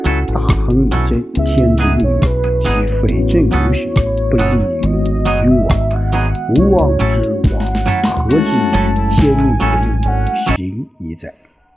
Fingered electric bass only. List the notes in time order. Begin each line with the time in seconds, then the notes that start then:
0.06 C#2
0.28 A1
0.49 G#1
0.93 B1
1.37 C#2
2.02 B1
2.23 B1
2.67 G#1
3.10 A1
3.54 C#2
3.96 A1
4.41 F#1
4.83 G#1
5.26 F#1
5.70 G#1
6.57 B1
6.80 C#2
7.00 A1
7.44 G#1
8.74 F#1
9.18 A1
9.61 A1
10.05 G#1
10.49 A1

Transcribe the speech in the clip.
大亨以贞，天之命也。其匪正有循，不利于有往。无妄之往，何之矣？天命不佑，行矣哉。